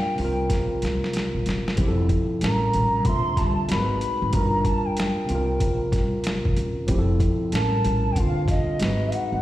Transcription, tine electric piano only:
0.00 0.18 G3 medium
0.00 0.18 D4 soft
0.00 0.19 F4 soft
0.00 0.23 A#4 medium
0.15 1.73 C3 medium
0.15 1.75 C4 soft
0.21 1.76 F4 medium
0.21 1.78 A#4 medium
1.77 2.41 F3 medium
1.77 2.42 C4 soft
1.77 2.43 E4 medium
1.82 1.88 G4 medium
1.88 2.47 A4 medium
2.40 3.05 A2 soft
2.40 3.06 G3 soft
2.40 3.07 C#4 soft
2.45 3.07 A#4 medium
3.05 3.69 D3 medium
3.05 3.70 C4 medium
3.05 3.71 F4 medium
3.09 3.71 E5 medium
3.68 4.33 G#3 medium
3.68 4.34 D#4 medium
3.68 4.35 F#4 medium
3.73 3.79 A#4 medium
3.80 4.39 B4 medium
4.32 5.29 G3 medium
4.32 5.29 D4 soft
4.32 5.30 F4 soft
4.37 5.31 A#4 medium
5.25 6.84 C3 medium
5.25 6.85 C4 soft
5.31 6.87 F4 medium
5.31 6.88 A#4 medium
6.87 7.52 F3 medium
6.87 7.53 C4 medium
6.87 7.53 E4 medium
6.92 6.98 G4 medium
6.99 7.57 A4 medium
7.51 8.16 A2 medium
7.51 8.17 G3 medium
7.51 8.17 C#4 soft
7.56 8.18 A#4 medium
8.15 8.79 D3 medium
8.15 8.80 C4 medium
8.20 8.82 F4 medium
8.79 9.42 G#3 medium
8.79 9.42 D#4 medium
8.79 9.42 F#4 medium
8.84 9.42 B4 medium

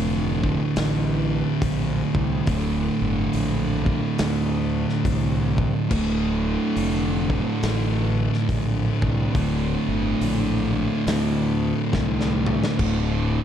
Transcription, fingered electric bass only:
0.00 0.55 F1 medium
0.77 1.41 A1 loud
1.62 2.02 A#1 medium
2.15 2.40 C2 medium
2.48 2.88 D1 medium
3.01 3.26 G1 medium
3.34 3.99 A#1 medium
4.20 4.84 D2 medium
5.05 5.70 C2 medium
5.91 6.56 D1 medium
6.76 7.42 F1 medium
7.63 8.28 A1 medium
8.49 8.89 A#1 medium
9.02 9.27 C2 medium
9.35 9.75 D1 medium
9.88 10.13 G1 medium
10.21 10.86 A#1 medium
11.07 11.72 D2 medium
11.94 12.58 C2 medium
12.79 13.44 D1 medium

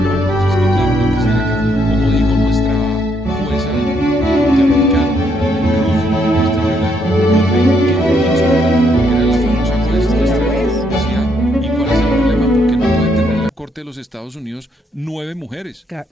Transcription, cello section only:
0.00 0.24 F#2 soft
0.28 0.75 G2 soft
0.77 1.26 B2 soft
1.26 3.05 A2 soft
3.25 3.30 F#3 soft
3.38 3.42 G3 soft
3.48 3.72 A3 soft
3.73 3.78 B3 soft
3.85 3.97 C#4 soft
3.98 4.21 D4 soft
4.22 4.33 E4 medium
4.35 4.46 D4 soft
4.45 4.69 C#4 soft
4.69 5.16 B3 soft
5.16 6.78 A3 soft
7.04 7.09 F#3 medium
7.17 7.28 G3 medium
7.28 7.51 A3 medium
7.52 7.63 B3 medium
7.64 7.76 C#4 medium
7.76 7.99 D4 medium
7.99 8.11 E4 medium
8.11 8.71 C#4 medium
8.71 8.94 B3 soft
8.96 9.44 B3 soft
9.45 10.06 A3 soft
10.07 10.19 B3 soft
10.18 10.30 C#4 soft
10.31 10.43 D4 soft
10.42 10.47 C#4 soft
10.57 10.67 B3 soft
10.67 10.79 A3 soft
10.81 10.85 G3 soft
10.91 10.96 F#3 soft
11.03 11.15 G3 soft
11.15 11.39 A3 medium
11.39 11.51 B3 medium
11.52 11.57 C#4 soft
11.63 11.86 D4 soft
11.87 11.98 E4 medium
12.00 12.11 D4 medium
12.11 12.34 C#4 medium
12.34 12.81 B3 medium
12.81 13.49 A3 medium

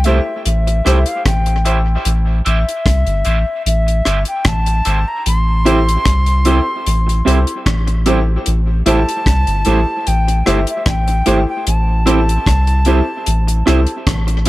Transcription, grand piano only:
0.06 0.20 E4 medium
0.06 0.20 G4 medium
0.06 0.20 A4 medium
0.06 0.20 C5 loud
0.86 1.00 E4 medium
0.86 1.00 G4 medium
0.86 1.00 A4 medium
0.86 1.00 C5 medium
1.65 1.79 E4 medium
1.65 1.79 G4 medium
1.65 1.80 A4 medium
1.65 1.80 C5 medium
2.45 2.60 E4 medium
2.45 2.60 G4 medium
2.45 2.60 A4 medium
2.45 2.60 C5 loud
3.25 3.39 E4 medium
3.25 3.39 G4 medium
3.25 3.40 A4 medium
3.25 3.40 C5 loud
4.05 4.20 E4 medium
4.05 4.20 G4 medium
4.05 4.20 A4 medium
4.05 4.20 C5 medium
4.85 5.00 E4 medium
4.85 5.00 G4 medium
4.85 5.00 A4 medium
4.85 5.00 C5 medium
5.65 5.80 E4 medium
5.65 5.80 G4 medium
5.65 5.80 A4 medium
5.65 5.80 C5 loud
6.46 6.60 E4 medium
6.46 6.60 G4 medium
6.46 6.60 A4 medium
6.46 6.60 C5 medium
7.26 7.40 E4 medium
7.26 7.40 G4 medium
7.26 7.40 A4 medium
7.26 7.41 C5 medium
8.06 8.20 E4 medium
8.06 8.20 G4 medium
8.06 8.20 A4 medium
8.06 8.21 C5 loud
8.86 9.00 E4 loud
8.86 9.00 G4 medium
8.86 9.01 A4 medium
8.86 9.01 C5 loud
9.66 9.80 E4 medium
9.66 9.80 G4 medium
9.66 9.80 A4 medium
9.66 9.80 C5 medium
10.46 10.60 E4 medium
10.46 10.60 G4 medium
10.46 10.60 A4 medium
10.46 10.61 C5 loud
11.26 11.40 E4 medium
11.26 11.40 G4 medium
11.26 11.41 A4 medium
11.26 11.41 C5 loud
12.06 12.20 E4 medium
12.06 12.21 G4 medium
12.06 12.21 A4 medium
12.06 12.21 C5 loud
12.86 13.00 E4 medium
12.86 13.01 G4 medium
12.86 13.01 A4 medium
12.86 13.01 C5 medium
13.66 13.81 E4 medium
13.66 13.81 G4 medium
13.66 13.81 A4 medium
13.66 13.81 C5 medium

